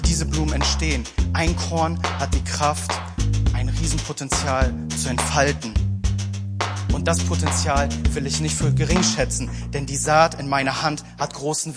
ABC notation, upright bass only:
X:1
M:4/4
L:1/8
Q:1/4=105
K:Dblyd
V:1 name="Upright bass" clef=bass
D,,3 z F,, F,,3- | F,,3 A,,,3 z F,, | E,,3 z G,, G,,3 | F,,3 E,,3 C,, =A,, |
B,,,8 |]